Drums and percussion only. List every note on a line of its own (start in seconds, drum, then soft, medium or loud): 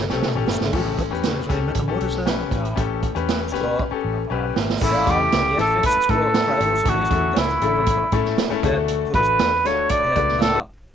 0.09 snare medium
0.22 snare medium
0.48 snare loud
0.61 snare medium
0.73 kick loud
0.73 crash medium
0.98 kick medium
0.98 closed hi-hat medium
1.23 snare loud
1.23 closed hi-hat loud
1.50 kick medium
1.50 snare soft
1.50 closed hi-hat medium
1.75 kick medium
1.75 closed hi-hat loud
2.00 closed hi-hat medium
2.13 snare soft
2.27 snare loud
2.27 closed hi-hat medium
2.51 kick loud
2.51 closed hi-hat medium
2.65 closed hi-hat soft
2.77 kick loud
2.77 closed hi-hat loud
3.03 kick medium
3.03 closed hi-hat medium
3.16 closed hi-hat medium
3.29 snare loud
3.29 closed hi-hat loud
3.55 snare soft
3.55 closed hi-hat medium
3.79 kick medium
4.56 snare loud
4.70 snare medium
4.81 kick loud
4.81 crash loud
5.07 kick medium
5.07 closed hi-hat medium
5.32 snare loud
5.32 closed hi-hat loud
5.59 snare soft
5.59 closed hi-hat medium
5.83 kick loud
5.83 closed hi-hat loud
6.09 kick medium
6.09 closed hi-hat medium
6.34 snare loud
6.34 closed hi-hat loud
6.60 closed hi-hat medium
6.85 kick loud
6.85 closed hi-hat loud
7.11 kick loud
7.11 closed hi-hat medium
7.36 snare loud
7.36 closed hi-hat loud
7.61 closed hi-hat medium
7.86 kick loud
7.86 closed hi-hat loud
8.12 kick medium
8.12 closed hi-hat medium
8.25 snare soft
8.38 snare loud
8.38 closed hi-hat medium
8.63 kick loud
8.63 closed hi-hat medium
8.88 closed hi-hat loud
9.14 kick loud
9.14 closed hi-hat medium
9.39 snare loud
9.39 closed hi-hat loud
9.65 snare soft
9.65 closed hi-hat medium
9.89 kick medium
9.89 closed hi-hat loud
10.16 kick loud
10.16 closed hi-hat medium
10.28 snare soft
10.41 snare loud
10.41 closed hi-hat medium